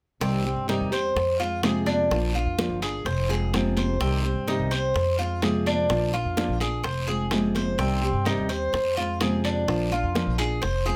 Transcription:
0.20 upright bass C2, nylon-string guitar C3 D#3 G3 C4 G4, cuban tres C4, high bongo, high conga, long guiro
0.45 nylon-string guitar G3 C4 G4, high conga
0.56 upright bass G2
0.67 nylon-string guitar C3 D#3 G3 C4 G4, cuban tres D#4, high bongo, high conga, short guiro
0.81 upright bass E2
0.91 nylon-string guitar G3 C4 G4, cuban tres C5, high conga, short guiro
1.16 upright bass F2, muted nylon-string guitar stroke, high bongo, high conga, long guiro
1.40 nylon-string guitar G#3 C4 F4, cuban tres F4, high conga
1.63 nylon-string guitar C3 F3 G#3 C4 F4, cuban tres G#4, high bongo, low bongo, high conga, short guiro
1.86 cuban tres D4, high conga, short guiro
2.10 upright bass A#1, nylon-string guitar F3 A#3 D4 F4, high bongo, high conga, long guiro
2.35 nylon-string guitar A#3 D4 F4, cuban tres F4, high conga
2.46 upright bass F2
2.58 nylon-string guitar F3 A#3 D4 F4, high bongo, high conga, short guiro
2.69 upright bass G1
2.82 nylon-string guitar A#3 D4 F4, cuban tres G#4, high bongo, high conga, short guiro
3.05 upright bass F1, cuban tres C5, muted nylon-string guitar stroke, high bongo, high conga, long guiro
3.29 nylon-string guitar G#3 C4 F4, cuban tres G#4, high bongo, high conga
3.54 nylon-string guitar C3 F3 G#3 C4 F4, high bongo, low bongo, high conga, short guiro
3.77 cuban tres C5, high bongo, high conga, short guiro
4.00 upright bass C2, nylon-string guitar C3 D#3 G3 C4 G4, cuban tres C4, high bongo, high conga, long guiro
4.24 nylon-string guitar G3 C4 G4, high conga
4.36 upright bass G2
4.47 nylon-string guitar C3 D#3 G3 C4 G4, cuban tres D#4, high bongo, high conga, short guiro
4.59 upright bass C2
4.71 nylon-string guitar G3 C4 G4, cuban tres C5, high conga, short guiro
4.94 upright bass F2, muted nylon-string guitar stroke, high bongo, high conga, long guiro
5.18 nylon-string guitar G#3 C4 F4, cuban tres F4, high conga
5.42 nylon-string guitar C3 F3 G#3 C4 F4, cuban tres G#4, high bongo, low bongo, high conga, short guiro
5.66 cuban tres D4, high conga, short guiro
5.89 upright bass A#1, nylon-string guitar F3 A#3 D4 F4, high bongo, high conga, long guiro
6.13 nylon-string guitar A#3 D4 F4, cuban tres F4, high conga
6.25 upright bass F2
6.37 nylon-string guitar F3 A#3 D4 F4, high bongo, high conga, short guiro
6.48 upright bass A#1
6.60 nylon-string guitar A#3 D4 F4, cuban tres G#4, high bongo, high conga, short guiro
6.83 upright bass F1, cuban tres C5, muted nylon-string guitar stroke, high bongo, high conga, long guiro
7.07 nylon-string guitar G#3 C4 F4, cuban tres G#4, high bongo, high conga
7.31 nylon-string guitar C3 F3 G#3 C4 F4, high bongo, low bongo, high conga, short guiro
7.55 cuban tres C5, high bongo, high conga, short guiro
7.78 upright bass C2, nylon-string guitar C3 D#3 G3 C4 G4, cuban tres C4, high bongo, high conga, long guiro
8.03 nylon-string guitar G3 C4 G4, high conga
8.13 upright bass G2
8.25 nylon-string guitar C3 D#3 G3 C4 G4, cuban tres D#4, high bongo, high conga, short guiro
8.38 upright bass D#2
8.49 nylon-string guitar G3 C4 G4, cuban tres C5, high conga, short guiro
8.73 upright bass F2, muted nylon-string guitar stroke, high bongo, high conga, long guiro
8.97 nylon-string guitar G#3 C4 F4, cuban tres F4, high conga
9.20 nylon-string guitar C3 F3 G#3 C4 F4, cuban tres G#4, high bongo, low bongo, high conga, short guiro
9.44 cuban tres D4, short guiro
9.68 upright bass A#1, nylon-string guitar F3 A#3 D4 F4, high bongo, high conga, long guiro
9.91 nylon-string guitar A#3 D4 F4, cuban tres F4, high conga
10.03 upright bass F2
10.14 nylon-string guitar F3 A#3 D4 F4, high bongo, high conga, short guiro
10.27 upright bass A#1
10.38 nylon-string guitar A#3 D4 F4, cuban tres G#4, high bongo, high conga, short guiro
10.62 upright bass F1, cuban tres C5, muted nylon-string guitar stroke, high bongo, high conga, long guiro
10.85 nylon-string guitar G#3 C4 F4, cuban tres G#4, high bongo, high conga

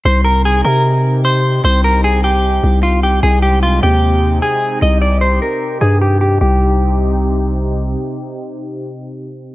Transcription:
0.05 808-style bass C2, analog synth pad C3 C4 D#4 G4, clean electric guitar C5
0.25 clean electric guitar A#4
0.45 clean electric guitar G#4
0.65 808-style bass C3, clean electric guitar A#4
1.25 clean electric guitar C5
1.64 808-style bass C2, clean electric guitar C5
1.84 clean electric guitar A#4
2.04 clean electric guitar G#4
2.24 clean electric guitar G4
2.64 808-style bass C2
2.83 clean electric guitar F4
3.03 clean electric guitar G4
3.23 808-style bass C2, analog synth pad G#3 C4 D#4, clean electric guitar G#4
3.42 clean electric guitar G4
3.63 clean electric guitar F4
3.83 808-style bass D#2, clean electric guitar G4
4.42 clean electric guitar G#4
4.82 808-style bass C2, analog synth pad G4, clean electric guitar D#5
5.02 clean electric guitar D5
5.21 clean electric guitar C5
5.42 clean electric guitar A#4
5.81 808-style bass G2, clean electric guitar G#4
6.01 clean electric guitar G4
6.21 clean electric guitar G4
6.41 808-style bass C2, analog synth pad C3 C4 D#4 G4, clean electric guitar G4

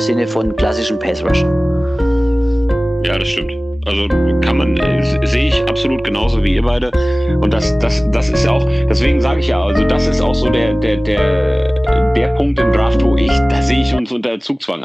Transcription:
Already playing: upright bass A2, tine electric piano E4 C5
0.45 muted upright bass stroke
0.58 upright bass D2, tine electric piano F#4 D5
1.28 upright bass C#2, tine electric piano C3 F3 D#4 F4 C#5
1.99 upright bass A#1, tine electric piano C#4 A#4
2.69 upright bass G#1, tine electric piano F4 C5
3.28 muted upright bass stroke
3.41 upright bass D2
4.10 upright bass C#2, tine electric piano F3 C4 D#4 F4 C5
4.80 upright bass C2, tine electric piano G#4 D#5
5.52 upright bass G#1, tine electric piano F4 C#5
6.22 upright bass F1
6.81 muted upright bass stroke
6.93 upright bass C#2, tine electric piano F4 C5
7.28 tine electric piano C3 F3 D#4
7.62 upright bass A#1, tine electric piano G#4 D#5
8.33 upright bass C2, tine electric piano F4 C#5
9.04 upright bass C#2, tine electric piano F4 C5
9.70 tine electric piano D5
9.75 upright bass F1, tine electric piano A3 C4 D#4 A4 D#5
10.45 upright bass A1, tine electric piano D#4 C5
11.17 upright bass C2, tine electric piano A4 D#5
11.87 upright bass B1, tine electric piano A4 F5
12.58 upright bass A#1, tine electric piano F4 C#5
12.94 tine electric piano G#3 C#4 C5
13.29 upright bass C2, tine electric piano G#4 F5
13.94 tine electric piano D#5

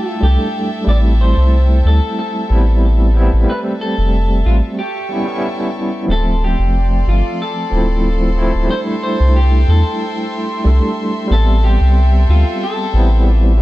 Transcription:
Already playing: tine electric piano G3 A3 D4 E4, clean electric guitar G4, violin section A4 E5 G5 A5
0.09 clean electric guitar F4
0.21 analog synth bass C2, tine electric piano G3 A3 D4 A4, clean electric guitar G4
0.84 analog synth bass A1, tine electric piano G3 A3
0.88 tine electric piano C4 E4, clean electric guitar D5
1.21 clean electric guitar C5
1.37 analog synth bass C2
1.85 analog synth bass D2, clean electric guitar A4
2.19 clean electric guitar A4
2.49 analog synth bass A1, tine electric piano G3 B3 C4 E4
3.14 tine electric piano G3 B3 C4 E4
3.33 analog synth bass A1
3.45 tine electric piano G3 A3, violin section E5 A5
3.49 tine electric piano C4 E5, clean electric guitar B4
3.81 clean electric guitar A4
3.98 analog synth bass F1
4.46 analog synth bass A1, clean electric guitar F4
4.78 clean electric guitar G4, violin section A4 E5 G5 C#6
5.09 tine electric piano G3 B3 C#4 E4
5.25 tine electric piano G3 B3
5.30 tine electric piano C#4 E4
6.06 analog synth bass D1, tine electric piano F3 A3, violin section A4 D5 C6
6.10 tine electric piano C4 E5, clean electric guitar A4
6.44 clean electric guitar G4
6.59 analog synth bass F1
7.07 analog synth bass G1, clean electric guitar F4
7.42 clean electric guitar A4
7.70 analog synth bass D1, tine electric piano F3 A3 C4 E4
8.35 tine electric piano F3 A3 C4 E4
8.55 analog synth bass D1
8.67 tine electric piano G3 A3, clean electric guitar C5, violin section E5 G5
8.71 tine electric piano D4 E4
9.03 clean electric guitar C5
9.20 analog synth bass C2
9.36 clean electric guitar G4
9.68 analog synth bass E2, clean electric guitar A4
10.64 analog synth bass C2, tine electric piano G3 A3 D4 A4
11.27 analog synth bass A1, tine electric piano G3 B3, violin section A4 G5
11.32 tine electric piano C4 E5, clean electric guitar A4
11.64 clean electric guitar G4
11.81 analog synth bass C2
12.29 analog synth bass D2, clean electric guitar F4
12.63 clean electric guitar A4
12.92 analog synth bass A1, tine electric piano G3 B3 C4 E4
13.28 clean electric guitar G4
13.57 tine electric piano G3

